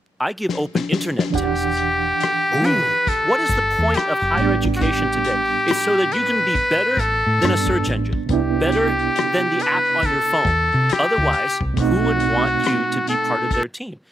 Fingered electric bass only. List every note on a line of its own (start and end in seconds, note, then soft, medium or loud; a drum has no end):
1.34 2.11 E1 medium
3.50 3.74 G1 medium
3.78 3.93 E2 medium
3.95 muted fingered electric bass stroke soft
4.22 4.37 F#1 medium
4.39 5.55 A1 medium
6.98 7.22 A1 medium
7.26 7.41 A2 medium
7.44 7.82 G2 medium
7.87 8.10 A1 medium
8.30 9.07 C2 loud
10.46 10.69 E2 medium
10.74 10.89 C3 medium
10.91 muted fingered electric bass stroke soft
11.18 11.32 D2 medium
11.61 11.76 C2 medium
11.78 12.55 B1 medium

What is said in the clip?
I give open internet tests. Really? What is the point of higher education today? It's so that you can be better than a search engine, better than the app on your phone. Otherwise, who would want you to be part of their team?